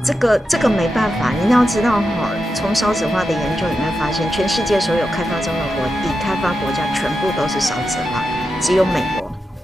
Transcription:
0.53 A2 E3 E5
0.61 A2 E3
0.69 A2 E3
0.76 A2 E3
0.83 A2 E3
0.92 A2 E3 F#5
0.99 A2 E3
1.07 A2 E3
1.14 A2 E3
1.22 A2 E3
1.29 A2 E3
1.34 A2 E3 G#5
1.44 A2 E3
1.52 A2 E3
1.61 A2 E3
1.67 A2 E3
1.73 A2 E3 E5
1.83 A2 E3
1.91 A2 E3
1.98 A2 E3
2.05 A2 E3
2.12 A2 E3
2.21 A2 E3
2.28 A2 E3
2.36 A2 E3
2.43 A2 E3
2.51 A2 E3
2.58 A2 E3
2.66 A2 E3
2.73 A2 E3
2.80 A2 E3
2.90 A2 E3 E5
2.97 A2 E3
3.05 A2 E3
3.13 A2 E3
3.21 A2 E3
3.28 A2 E3 G#5
3.37 A2 E3
3.44 A2 E3
3.52 A2 E3
3.59 A2 E3
3.67 A2 E3
3.71 A2 A5
3.76 E3
3.82 A2 E3
3.89 A2 E3
3.98 A2 E3
4.05 A2 E3
4.10 A2 E3 G#5
4.21 A2 E3
4.28 A2 E3
4.36 A2 E3
4.43 A2 E3
4.51 A2 E3
4.59 A2 E3
4.67 A2 E3
4.74 A2 E3
4.83 A2 E3
4.90 A2 E3
4.98 A2 E3
5.05 A2 E3
5.13 A2 E3
5.20 A2 E3
5.28 C#3 G#3 E5
5.35 C#3 G#3
5.43 C#3 G#3
5.50 C#3 G#3
5.57 C#3 G#3
5.66 C#3 G#3
5.70 C#3 G#3 G#5
5.81 C#3 G#3
5.89 C#3 G#3
5.97 C#3 G#3
6.04 C#3 G#3
6.09 C#3 G#3 A5
6.19 C#3 G#3
6.28 C#3 G#3
6.35 C#3 G#3
6.43 C#3 G#3
6.48 C#3 G#3 G#5
6.58 C#3 G#3
6.66 C#3 G#3
6.74 C#3 G#3
6.81 C#3 G#3
6.89 C#3 G#3
6.96 C#3 G#3
7.04 C#3 G#3
7.12 C#3 G#3
7.20 C#3 G#3
7.28 C#3 G#3
7.35 C#3 G#3
7.42 C#3 G#3
7.50 C#3 G#3
7.58 C#3 G#3
7.66 B2 D#3 F#5
7.74 B2 D#3
7.81 B2 D#3
7.89 B2 D#3
7.97 B2 D#3
8.03 B2 D#3 A5
8.12 B2 D#3
8.19 B2 D#3
8.27 B2 D#3
8.35 B2 D#3
8.43 B2 D#3 B5
8.50 B2 D#3
8.57 B2 D#3
8.66 B2 D#3
8.73 B2 D#3
8.82 B2 D#3 A5
8.89 B2 D#3
8.97 B2 D#3
9.04 B2 D#3
9.12 B2 D#3

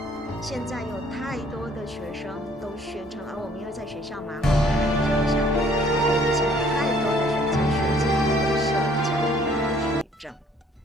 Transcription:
Already playing: A1 A2 A3 C6
0.05 D4
0.28 A1 A2 A3 E4 G4 C#5 A#5
0.53 E2
0.78 A3
1.03 C#4
1.29 D2 D3 D5
1.56 A2
1.83 A3
2.09 D4
2.34 A3 D4 F4 D5
2.60 A4
2.86 F4
3.12 A3
3.36 A2 A3 D4 F4 D5
3.63 A3
3.90 A2
4.17 A3
4.42 D2 D3 A3 D4 F4 D5, concert bass drum, crash
4.70 A2
4.98 A3 G4
5.28 D4
5.54 F4 A#4 A#5
5.82 A4
6.07 F4
6.32 A3
6.55 A2 F4 A4 A5
6.80 A3
7.04 A2 E4
7.29 A3
7.46 A5
7.52 D2 D3 A#3 D4 E4 G4 G5
7.77 D3
8.01 A#3
8.26 E4
8.48 A#3 G4
8.75 A#4
8.96 F4 G4 F5
9.23 A#3
9.45 D3 C4 E4 E5
9.70 A#3
9.93 D3 D4

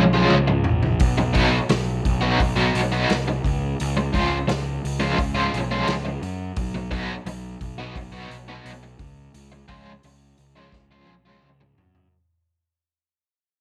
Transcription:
Already playing: B1
0.13 F3 G#3 C#4 F4, high tom
0.30 C#2, mid tom
0.47 muted overdriven electric guitar stroke, mid tom
0.64 floor tom
0.69 A#1
0.83 floor tom
1.00 B1, kick, open hi-hat
1.18 muted overdriven electric guitar stroke
1.33 F#3 B3 D#4 F#4, kick, open hi-hat
1.69 B1, muted overdriven electric guitar stroke, snare, open hi-hat
2.05 B1, kick, open hi-hat
2.21 F#3 B3 D#4 F#4
2.39 B1, muted overdriven electric guitar stroke, kick, open hi-hat
2.56 F#3 B3 D#4 F#4
2.75 B1, open hi-hat
2.92 F#3 B3 D#4 F#4
3.10 C2, snare, open hi-hat
3.28 muted overdriven electric guitar stroke
3.44 C#2, kick, open hi-hat
3.80 C#2, open hi-hat
3.97 muted overdriven electric guitar stroke
4.13 C#2 F3 G#3 C#4 F4, kick, open hi-hat
4.48 C#2, muted overdriven electric guitar stroke, snare, open hi-hat
4.84 C#2, open hi-hat
5.00 F3 G#3 C#4 F4
5.18 C#2, muted overdriven electric guitar stroke, kick, open hi-hat
5.34 F3 G#3 C#4 F4
5.53 B1, open hi-hat
5.71 F3 G#3 C#4 F4
5.88 C#2, snare, open hi-hat
6.05 muted overdriven electric guitar stroke
6.22 F#2, open hi-hat
6.56 B1, kick, open hi-hat
6.74 muted overdriven electric guitar stroke
6.91 F#3 B3 D#4 F#4, kick, open hi-hat
7.26 B1, muted overdriven electric guitar stroke, open hi-hat
7.61 B1, kick, open hi-hat
7.78 F#3 B3 D#4 F#4
7.96 B1, muted overdriven electric guitar stroke, kick, open hi-hat
8.12 F#3 B3 D#4 F#4
8.30 B1, open hi-hat
8.48 F#3 B3 D#4 F#4
8.65 B1, open hi-hat
8.83 muted overdriven electric guitar stroke
8.99 C#2, kick, open hi-hat
9.34 C#2, open hi-hat
9.52 muted overdriven electric guitar stroke
9.68 C#2 F3 G#3 C#4 F4, kick, open hi-hat
10.03 C#2, muted overdriven electric guitar stroke, open hi-hat
10.38 C#2, open hi-hat
10.56 F3 G#3 C#4 F4
10.72 C#2, muted overdriven electric guitar stroke, kick, snare
10.92 F3 G#3 C#4 F4
11.07 B1, high tom
11.25 F3 G#3 C#4 F4
11.42 C#2, mid tom
11.60 muted overdriven electric guitar stroke, mid tom
11.78 F#2, floor tom
11.95 floor tom

